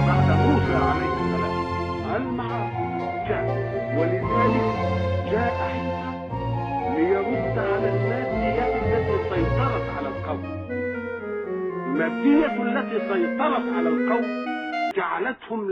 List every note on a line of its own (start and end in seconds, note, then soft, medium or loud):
0.00 0.13 C#2 medium
0.00 0.13 C#3 medium
0.00 0.12 G#3 medium
0.00 0.10 C#4 medium
0.00 0.11 F4 medium
0.00 0.13 F4 medium
0.00 0.11 F5 medium
0.00 0.11 G#5 medium
0.00 0.13 G#5 medium
0.12 0.63 F#1 medium
0.12 0.63 F#2 medium
0.12 0.59 A#3 soft
0.12 0.62 C#4 medium
0.12 0.59 F#4 soft
0.12 0.24 F#4 medium
0.12 1.19 F#5 medium
0.12 0.63 F#5 soft
0.12 0.63 A#5 medium
0.12 0.64 A#5 medium
0.38 0.63 A#4 medium
0.63 1.17 D#2 medium
0.63 1.17 D#2 soft
0.63 1.17 C4 soft
0.63 1.14 C4 soft
0.63 1.16 F#4 soft
0.63 0.90 G#4 medium
0.63 1.16 F#5 soft
0.63 1.15 C6 soft
0.63 1.97 C6 soft
0.90 1.02 F#4 medium
1.15 2.01 F1 soft
1.15 1.64 F2 soft
1.15 1.94 C4 soft
1.15 2.00 F4 soft
1.15 1.70 F4 medium
1.15 1.96 A4 soft
1.15 2.02 A5 soft
1.15 1.97 A5 soft
1.15 2.00 C6 soft
1.71 1.95 F2 soft
1.97 2.22 A2 soft
2.22 2.63 A#1 soft
2.22 2.65 A#2 soft
2.22 3.19 F4 soft
2.22 2.47 A#5 medium
2.48 2.57 F4 soft
2.48 2.57 A#4 soft
2.48 2.56 C#5 soft
2.48 2.73 G#5 medium
2.73 3.15 F2 soft
2.73 2.98 F#5 medium
2.97 3.07 F4 soft
2.97 3.07 A#4 soft
2.97 3.07 C#5 soft
2.97 3.23 F5 medium
3.23 3.62 A#1 soft
3.23 3.64 A#2 medium
3.23 4.22 G4 medium
3.23 3.47 E5 medium
3.47 3.55 C4 soft
3.47 3.55 G4 soft
3.47 3.56 C5 soft
3.47 3.72 D5 medium
3.73 4.14 A#2 soft
3.73 4.22 E5 medium
3.98 4.06 C4 soft
3.98 4.06 G4 soft
3.98 4.05 C5 soft
4.22 4.69 A1 medium
4.22 4.70 A2 medium
4.22 4.70 D#4 medium
4.22 5.21 F4 medium
4.22 4.72 A4 medium
4.22 5.21 C5 medium
4.22 4.48 C6 medium
4.47 4.53 A5 medium
4.72 5.24 F#2 soft
4.72 5.25 C#4 soft
4.72 5.24 C5 medium
4.72 4.80 F#5 medium
4.99 5.05 F5 soft
5.25 5.75 F1 soft
5.25 6.08 F2 soft
5.25 6.09 C4 soft
5.25 6.08 F4 soft
5.25 6.03 C5 soft
5.25 6.08 C5 soft
5.25 6.03 A5 medium
6.29 6.70 A#1 soft
6.29 6.70 A#2 medium
6.29 6.42 A#3 soft
6.29 6.41 C#4 soft
6.29 7.26 A#4 soft
6.29 6.53 A#5 medium
6.42 6.55 C#4 soft
6.54 6.69 F4 soft
6.54 6.80 G#5 medium
6.69 6.81 C#4 soft
6.79 7.20 F2 soft
6.79 6.94 A#3 soft
6.79 7.27 A#4 soft
6.79 7.05 F#5 medium
6.95 7.06 C#4 soft
7.04 7.18 F4 soft
7.04 7.30 F5 medium
7.18 7.31 C#4 soft
7.29 7.70 A#1 medium
7.29 7.70 A#2 medium
7.29 7.42 A#3 soft
7.29 7.42 C4 soft
7.29 8.31 G4 medium
7.29 8.81 C5 soft
7.29 7.54 E5 medium
7.43 7.56 C4 soft
7.54 7.67 E4 soft
7.54 7.80 D5 medium
7.66 7.80 G4 soft
7.78 8.20 A#2 medium
7.78 7.92 E4 soft
7.78 8.29 E5 medium
7.92 8.05 C4 soft
8.06 8.18 A#3 soft
8.18 8.30 C4 soft
8.29 8.71 A1 medium
8.29 8.71 A2 medium
8.29 8.42 A3 soft
8.29 9.33 A4 medium
8.29 8.54 F5 medium
8.43 8.56 C4 soft
8.55 8.68 D#4 medium
8.55 8.69 F#5 medium
8.68 8.81 C4 soft
8.68 8.82 F5 medium
8.81 9.23 F1 medium
8.81 9.24 F2 medium
8.81 8.93 A3 soft
8.81 9.34 A4 medium
8.81 9.08 D#5 medium
8.95 9.08 C4 soft
9.07 9.21 D#4 soft
9.07 9.13 C5 medium
9.20 9.34 F4 soft
9.34 9.77 A#1 medium
9.34 9.77 A#2 medium
9.34 9.47 A#3 soft
9.34 9.47 C#4 soft
9.34 9.87 A#4 soft
9.34 10.22 A#4 soft
9.34 10.15 C#5 medium
9.48 9.61 C#4 soft
9.60 9.74 F4 soft
9.74 9.88 C#4 soft
9.87 10.14 G#2 soft
9.87 10.01 A#3 soft
10.00 10.15 C#4 soft
10.14 10.42 F#2 soft
10.14 10.28 F4 soft
10.27 10.41 C#4 soft
10.42 10.54 D#4 medium
10.42 10.48 D#5 medium
10.42 10.55 D#5 medium
10.67 10.79 B3 medium
10.67 10.93 B4 medium
10.67 10.96 B4 medium
10.93 11.05 A#3 soft
10.93 11.19 A#4 soft
10.93 11.22 A#4 medium
11.19 11.30 G#3 soft
11.19 11.44 G#4 soft
11.19 11.44 G#4 medium
11.44 11.56 F#3 medium
11.44 11.70 F#4 soft
11.44 11.71 F#4 medium
11.68 11.95 F3 medium
11.68 11.95 F4 soft
11.68 11.94 F4 medium
11.95 12.46 A#3 medium
11.95 12.45 A#4 medium
11.95 12.46 A#4 medium
12.46 12.93 G#3 soft
12.46 12.58 F5 medium
12.46 12.53 F5 medium
12.71 12.96 D#5 soft
12.71 12.97 D#5 medium
12.95 13.44 A#3 medium
12.95 13.21 C#5 medium
12.95 13.22 C#5 medium
13.19 13.45 C5 medium
13.19 13.33 C5 medium
13.44 14.46 B3 medium
13.44 13.50 A#4 medium
13.44 13.71 A#4 medium
13.68 13.74 G#4 medium
13.68 13.99 G#4 medium
13.95 14.01 B4 medium
13.95 14.21 B4 medium
14.20 14.26 D#5 medium
14.20 14.46 D#5 medium
14.44 14.91 D#4 medium
14.44 14.52 F#5 medium
14.44 14.71 F#5 medium
14.70 14.91 F5 medium